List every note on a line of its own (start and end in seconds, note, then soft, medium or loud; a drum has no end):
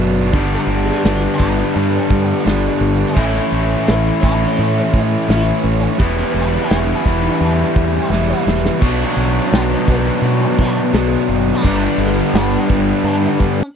0.00 0.34 F#1 medium
0.00 0.30 B2 medium
0.00 0.31 B2 medium
0.00 0.31 F#3 medium
0.00 0.31 B3 medium
0.00 0.32 B3 loud
0.00 0.32 D4 medium
0.00 0.32 D4 loud
0.32 0.56 G1 medium
0.32 1.37 G2 medium
0.32 1.38 D3 loud
0.32 1.38 G3 medium
0.32 1.38 B3 medium
0.32 1.37 D4 loud
0.32 kick loud
0.32 open hi-hat medium
0.67 0.89 G1 medium
1.04 1.26 G1 medium
1.04 snare loud
1.04 open hi-hat medium
1.38 1.62 G1 medium
1.38 2.43 G2 medium
1.38 2.44 D3 medium
1.38 2.44 G3 medium
1.38 2.44 B3 medium
1.38 2.43 D4 medium
1.38 kick medium
1.76 1.97 G2 medium
1.76 open hi-hat medium
2.10 2.32 G2 medium
2.10 kick medium
2.44 2.68 G1 medium
2.44 3.14 G2 medium
2.44 3.14 D3 medium
2.44 3.15 G3 medium
2.44 3.15 B3 medium
2.44 3.15 D4 medium
2.44 snare loud
2.44 open hi-hat medium
2.81 3.03 G1 loud
3.15 3.39 A1 medium
3.15 4.20 A2 medium
3.15 4.24 E3 medium
3.15 4.21 A3 loud
3.15 4.21 C#4 loud
3.15 4.21 E4 loud
3.15 kick loud
3.15 crash loud
3.52 3.74 A1 medium
3.87 4.10 A1 loud
3.87 snare loud
3.87 open hi-hat medium
4.21 4.44 A1 medium
4.21 5.26 A2 medium
4.21 5.27 E3 medium
4.21 5.27 A3 medium
4.21 5.27 C#4 medium
4.21 5.26 E4 medium
4.21 kick medium
4.59 4.80 A2 medium
4.59 open hi-hat medium
4.93 5.15 A2 medium
4.93 kick medium
5.28 5.51 A1 medium
5.28 5.97 A2 medium
5.28 5.97 E3 medium
5.28 5.98 A3 medium
5.28 5.98 C#4 medium
5.28 5.98 E4 medium
5.28 snare loud
5.28 open hi-hat medium
5.64 5.86 A1 loud
5.98 6.22 E1 medium
5.98 7.03 E3 medium
5.98 7.03 G3 medium
5.98 7.07 B3 loud
5.98 7.04 E4 medium
5.98 kick loud
5.98 open hi-hat medium
6.34 6.56 E1 medium
6.70 6.92 E1 medium
6.70 snare loud
6.70 open hi-hat medium
7.06 7.28 E1 medium
7.06 8.09 E3 medium
7.06 8.10 G3 medium
7.06 8.11 B3 medium
7.06 8.10 E4 medium
7.06 kick medium
7.41 7.63 E2 medium
7.41 open hi-hat medium
7.76 7.98 E2 medium
7.76 kick medium
8.10 8.32 E1 medium
8.10 8.79 E3 medium
8.10 8.80 G3 medium
8.10 8.83 B3 medium
8.10 8.81 E4 medium
8.10 snare medium
8.47 8.68 E1 medium
8.47 snare medium
8.66 snare medium
8.82 9.04 B1 medium
8.82 9.86 B2 medium
8.82 9.86 F#3 medium
8.82 9.89 B3 loud
8.82 9.88 D4 loud
8.82 kick loud
8.82 crash loud
9.17 9.39 B1 medium
9.52 9.74 B1 medium
9.52 snare loud
9.52 open hi-hat medium
9.88 10.10 B1 medium
9.88 10.92 B2 medium
9.88 10.92 F#3 medium
9.88 10.92 B3 medium
9.88 10.92 D4 medium
9.88 kick medium
10.22 10.44 B2 medium
10.22 open hi-hat medium
10.58 10.80 B2 medium
10.58 kick medium
10.93 11.15 B1 medium
10.93 11.62 B2 medium
10.93 11.62 F#3 medium
10.93 11.62 B3 medium
10.93 11.63 D4 medium
10.93 snare loud
10.93 open hi-hat medium
11.12 snare soft
11.29 11.51 F#1 medium
11.64 11.86 G1 medium
11.64 12.68 G2 medium
11.64 12.68 D3 medium
11.64 12.68 G3 loud
11.64 12.68 B3 loud
11.64 12.67 D4 loud
11.64 kick loud
11.64 open hi-hat medium
11.98 12.20 G1 medium
12.33 12.56 G1 medium
12.33 snare loud
12.33 open hi-hat medium
12.68 12.92 G1 medium
12.68 13.63 G2 medium
12.68 13.63 D3 medium
12.68 13.63 G3 medium
12.68 13.63 B3 medium
12.68 13.63 D4 medium
12.68 kick medium
13.04 13.26 G2 medium
13.04 open hi-hat medium
13.39 13.62 G2 medium
13.39 kick medium